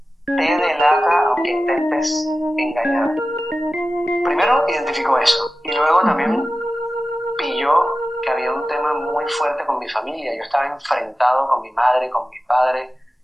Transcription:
tonewheel organ
0.28 C#4
0.48 D#4
0.59 A#4
0.80 A#4
0.91 G#4
1.11 G#4
1.37 E4
1.45 F4
1.78 D#4
2.85 C#4
3.05 D#4
3.17 A#4
3.39 A#4
3.52 D#4
3.74 F4
4.08 F4
4.42 A#4
5.68 A#4

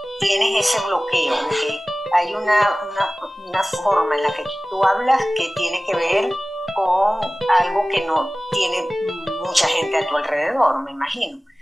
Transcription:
clean electric guitar
0.04 B4
0.22 G4
0.60 B4
0.78 D5
0.95 B4
1.13 B4
1.51 A4
1.69 E5
1.88 D5
2.06 C5
2.25 B4
2.45 G4
2.62 D5
3.00 E5
3.18 C5
3.54 E5
3.73 C5
3.91 A4
4.29 C5
4.46 D5
4.64 B4
4.83 B4
5.20 A4
5.39 E5
5.57 D5
5.75 C5
5.94 B4
6.13 G4
6.31 D5
6.68 E5
6.86 C5
7.23 E5
7.41 B4
7.60 G4
7.97 B4
8.16 D5
8.35 B4
8.53 B4
8.90 A4
9.09 E5
9.27 D5
9.45 C5
9.64 B4
9.82 G4
10.02 D5

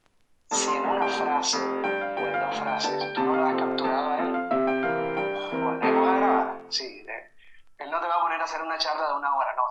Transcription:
grand piano
0.51 F1 F2 A5
0.68 C6
0.84 C1 C2
1.02 G5
1.19 F3 C4 A4
1.35 A5
1.53 F1 F2
1.84 G2 G5
2.01 F5
2.17 D3 B3 G4 G5
2.34 F5
2.51 D2
2.67 G5
2.84 D3 B3 G4 A5
3.01 G5
3.17 C3 A5
3.34 F5
3.51 F3 C4 A4
3.84 F2 A5
4.18 F3 C4 A4
4.34 F5
4.51 C3 E5
4.67 G5
4.83 E3 C4 A#4 F5
5.17 G2 G5
5.51 E3 C4 A#4
5.83 F2 C3 A3 C4 F4 A4 F5

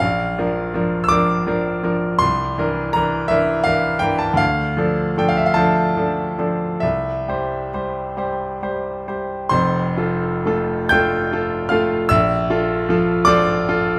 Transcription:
grand piano
0.00 A#1 F5
0.38 F3 D4 A#4
0.74 F3 D4 A#4
1.04 E6
1.08 F3 D4 A#4 D6
1.47 F3 D4 A#4
1.83 F3 D4 A#4
2.19 C2 C6
2.58 E3 D4 A#4
2.93 E3 D4 A#4 A#5
3.28 E3 D4 A#4 E5
3.64 E3 D4 A#4 F5
3.99 E3 D4 A#4 G5
4.19 A5
4.33 D2 F5
4.77 F3 D4 A4
5.18 F3 D4 A4 G5
5.29 F5
5.37 E5
5.46 F5
5.54 F3 D4 A4 A5
5.97 F3 D4 A4
6.38 F3 D4 A4
6.80 C2 E5
7.28 G3 G4 C5
7.74 G3 G4 C5
8.17 G3 G4 C5
8.62 G3 G4 C5
9.08 G3 G4 C5
9.49 F1 F2 C5 C6
9.97 F4 A4
10.45 A3 F4 A4
10.89 A3 F4 A4 G5 G6
11.33 F4 A4
11.69 A3 F4 A4 F5 F6
12.09 A#1 E5 E6
12.50 F4 A4
12.89 F3 F4 A4
13.25 F3 F4 A4 D5 D6
13.69 F4 A4

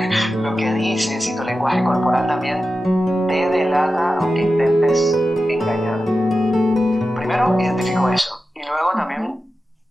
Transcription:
steel-string acoustic guitar
Already playing: B4
0.10 A2
0.33 A3
0.57 E4
0.80 B3
1.03 E4
1.26 B3
1.48 B2
1.72 F#3
1.94 F#4
2.17 D#4
2.41 F#4
2.63 D#4
2.85 F#3
3.07 C#4
3.30 A4
3.52 F#4
3.75 A4
3.98 F#4
4.20 E3 G#3 B3 E4 G#4
4.42 G#3
4.66 E4
4.88 B3 C#5
5.13 E4 B4
5.36 B3 G#4
5.60 A2 A4
6.06 A3 F#4
6.31 G#4
6.53 A3 A4
6.76 B4
7.01 B2
7.24 F#4
7.46 F#3
7.70 D#4
7.81 F#4
7.93 F#3

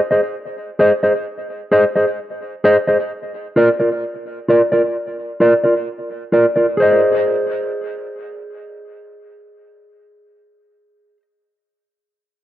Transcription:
clean electric guitar
0.11 G#4 C5 D#5
0.79 G#4 C5 D#5
1.03 G#4 C5 D#5
1.72 G#4 C5 D#5
1.96 G#4 C5 D#5
2.64 G#4 C5 D#5
2.87 G#4 C5 D#5
3.56 F4 A#4 D5
3.80 F4 A#4 D5
4.49 F4 A#4 D5
4.72 F4 A#4 D5
5.40 F4 A#4 D5
5.64 F4 A#4 D5
6.32 F4 A#4 D5
6.56 F4 A#4 D5
6.77 G#4 C5
6.82 D#5

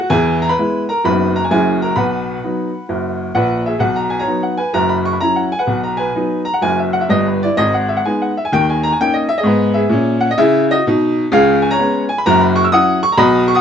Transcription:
grand piano
Already playing: F#4
0.10 E2 E3 G#4 G#5
0.42 A#5
0.49 B4 B5
0.58 G#3 B3 E4
0.89 A#4 A#5
1.04 F#1 F#2 F#3 B3 D#4 B4 B5
1.36 A#5
1.44 G#5
1.50 F#1 F#2 F#3 C#4 E4 G#4 G#5
1.82 A#4 A#5
1.92 A#5
1.96 B1 B2 B4 F#5 B5
2.44 F#3 B3 D#4
2.89 F#1 F#2
3.34 A#1 A#2 B4 F#5
3.66 G#4 E5
3.79 B1 B2 F#5
3.96 A#5
4.10 G#5
4.19 C#5 A#5
4.27 F#3 B3 D#4
4.43 F#5
4.57 B4 G#5
4.73 F#1 F#2 A#5
4.89 B5
5.05 C#6
5.13 B5
5.21 F#3 C#4 E4 A#5
5.36 F#5
5.52 G#5
5.59 B4 F#5
5.67 B1 B2
5.83 A#5
5.97 B4 G#5
6.15 F#3 B3 D#4
6.45 A#5
6.54 F#5
6.62 F#1 F#2 G#5
6.79 E5
6.93 F#5
7.01 E5
7.09 G1 G2 D#5
7.26 B4
7.43 E4 D5
7.57 G#1 G#2 D#5
7.74 F#5
7.89 E5
7.97 F#5
8.05 G#3 B3 D#4 G#5
8.22 F#5
8.37 E5
8.45 G#5
8.52 D#2 D#3 G5
8.70 G#5
8.83 A#5
8.92 G#5
9.00 A#3 C#4 D#4 G5
9.14 D#5
9.29 E5
9.38 G#4 D#5
9.43 G#2 B3
9.74 G#4 E5
9.89 A#2 C#4
10.21 F#5
10.31 D#5
10.38 C#3 E4 G#4 E5
10.71 F#4 D#5
10.87 B2 D#4
11.32 C#2 C#3 G#4 F5
11.62 G#5
11.71 C#5 A#5
11.79 G#3 B3 C#4
12.09 G#5
12.18 B5
12.26 F#1 F#2 A#5
12.41 B5
12.56 C#6
12.65 E6
12.72 F#3 C#4 E4 F#5 D#6
13.03 C#6
13.12 A#5
13.18 B1 B2 D#5 B5
13.48 C#6
13.55 F#5 D#6

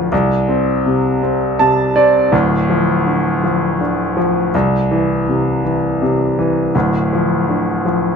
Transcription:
grand piano
Already playing: D3 F3
0.12 C2
0.48 C4
0.86 C3
1.23 C4
1.59 C3 A5
1.96 C4 D5
2.32 D1 D2
2.70 F3
3.07 D3
3.44 F3
3.81 D3
4.17 F3
4.54 C2
4.91 E3
5.29 C3
5.65 E3
6.02 C3
6.39 E3
6.75 D1 D2
7.13 F3
7.49 D3
7.85 F3

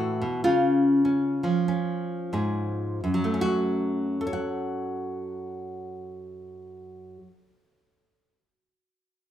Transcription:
nylon-string guitar
Already playing: A2 E3 C#4 E4 F#4
0.21 B2
0.44 C#3 F4
1.05 C#4
1.43 F3 C#4
1.68 C#4
2.33 G#2 G#4
3.04 F#2
3.14 F#3
3.24 A3
3.34 C#4
3.41 F#4
4.21 A4
4.27 C#5
4.33 F#5

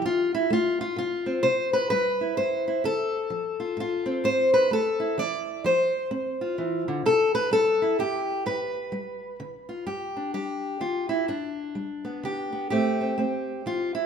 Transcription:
steel-string acoustic guitar
0.02 F3 F4
0.34 E4
0.50 A3 F4
0.81 F4
0.96 C3 F4
1.26 C4
1.43 C3 C5
1.73 B4
1.90 G3 B4
2.21 E4
2.37 G2 C5
2.68 E4
2.84 D3 A4
3.30 F3
3.60 F4
3.77 A2 F4
4.06 C4
4.24 A2 C5
4.54 B4
4.71 A3 A4
5.00 E4
5.18 E3 D5
5.64 F3 C5
6.11 C4
6.41 F4
6.58 E3
6.88 D3
7.06 C3 A4
7.35 B4
7.51 G3 A4
7.82 E4
7.99 G2 G4
8.46 G2 B4
8.92 G3
9.40 D3
9.69 F4
9.86 G2 G4
10.17 D4
10.34 G3 G4
10.80 D3 F4
11.09 E4
11.28 G2 D4
11.75 G3
12.05 B3
12.23 D3 G4
12.52 B3
12.70 A2 A3 C4 G4
13.01 C4
13.18 A3 C4
13.66 E3 F4
13.95 E4

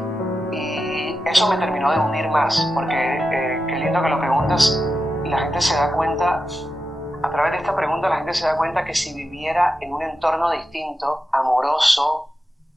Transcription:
grand piano
Already playing: A2
0.20 F#3
0.77 F#4
1.36 F#3
1.96 A2
2.57 E3 A5
2.88 F#5
3.19 E4 E5
3.84 E3 C#5
4.39 D2
4.43 A2
4.47 D3
4.51 A3
4.55 F#4
4.60 A4

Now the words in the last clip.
Y eso me terminó de hundir más, porque eh, qué lindo que lo preguntas y la gente se da cuenta, a través de esta pregunta la gente se da cuenta que si viviera en un entorno distinto, amoroso,